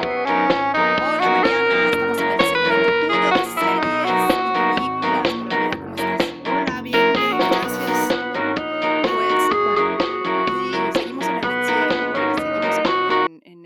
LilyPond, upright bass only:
\new Staff \with { instrumentName = "Upright bass" } { \clef bass \time 4/4 \key b \major \tempo 4 = 126 b,,4 gis,,4 ais,,4 gis,,8 eis,,8 | fis,,4 e,,4 fis,,4 ais,,8 ais,,8 | b,,4 fis,,4 gis,,4 ais,,8 eis,,8 | fis,,4 e,,4 fis,,4 ais,,8 ais,,8 |
b,,4 ais,,8 gis,,8 ais,,4 eis,,4 | fis,,4 ais,,8 b,,8 cis,4 ais,,4 | b,,4 ais,,8 gis,,8 fis,,4 eis,,4 | }